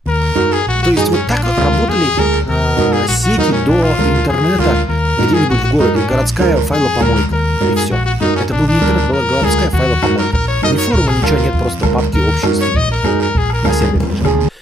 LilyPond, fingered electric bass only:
\new Staff \with { instrumentName = "Fingered electric bass" } { \clef bass \time 4/4 \key ees \minor \tempo 4 = 199 ees,4 ges,4 bes,,4 ges,4 | bes,,4 d,4 f,4 d,4 | ees,4 ges,4 bes,,4 f,4 | bes,,4 d,4 f,4 d,4 |
ees,4 ges,4 bes,,4 ges,4 | bes,,4 d,4 f,4 d,4 | ees,4 ges,4 bes,,4 ges,4 | bes,,4 d,4 f,4 d,4 |
ees,4 ges,4 bes,,4 ges,4 | bes,,4 d,4 f,4 d,4 | ees,4 ges,4 bes,,4 ges,4 | bes,,4 d,4 f,4 d,4 | }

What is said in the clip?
То есть вот так работали э, сети до интернета где-нибудь в городе, городская файлопомойка и все. Это был не интернет, была городская файлопомойка. Ни форума, ничего нет, просто папки общие с фильмами на сервере лежат.